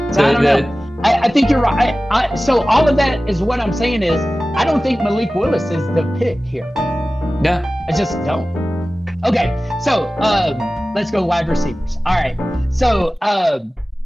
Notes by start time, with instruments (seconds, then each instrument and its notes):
Already playing: grand piano F4
0.09 upright bass D2, grand piano F3 A3 C4 D4
0.54 grand piano F3 A3 C4 D4
0.98 grand piano F3 A3 C4 F4
1.28 muted upright bass stroke
1.42 upright bass G1, grand piano A4 A#4 F5
1.70 grand piano F3 A3 A#3 D4 A5
1.88 grand piano A#4 D5 G5
2.31 grand piano F3 A3 A#3 C4 F5
2.60 upright bass A1, grand piano D#5
2.75 upright bass A#1, grand piano F3 G#3 B3 D4 G#4 D5
2.79 grand piano F4
3.06 grand piano D4 G#4 B4
3.65 grand piano F3 G#3 B3 D4
4.09 upright bass D#2, grand piano F3 G3 A#3 D4 G4 A4 D#5
4.40 grand piano A5
4.54 grand piano A#4 D5 G5
5.00 grand piano F5
5.30 grand piano D#5
5.42 upright bass G2, grand piano F3 A3 B3 D4 D5
5.46 grand piano F4 B4
5.74 grand piano D4 F4 B4
5.87 grand piano F3 A3 B3 D4
6.31 upright bass B1
6.62 grand piano D5
6.75 upright bass C2, grand piano F3 A#3 D4 D#4 D5 D#5 A5
7.21 grand piano F3 A#3 D4 D#4
7.64 grand piano G5
7.80 upright bass D#2
7.92 upright bass E2, grand piano A4 C5 F5
8.10 upright bass F2, grand piano G3 A3 C4 D#4
8.54 grand piano G3 A3 C4 D#4
9.41 upright bass A#1, grand piano A4 D5 F5
9.70 grand piano A5
9.86 grand piano C5 D5 G5
10.17 grand piano F3 A3 C4 D4
10.31 upright bass A1, grand piano F5
10.60 grand piano D5 F5 A#5
10.76 upright bass D2
11.49 grand piano F3 A3 C4 D4
12.09 upright bass A#1
12.38 grand piano F3 A3 C4 D4
12.54 upright bass C2
12.84 grand piano A#4
12.98 upright bass D2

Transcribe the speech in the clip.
So I don't know. I, I think you're right. I, I, so all of that is what I'm saying is I don't think Malik Willis is the pick here. yeah. I just don't. Okay, so um, let's go wide receivers. All right, so um,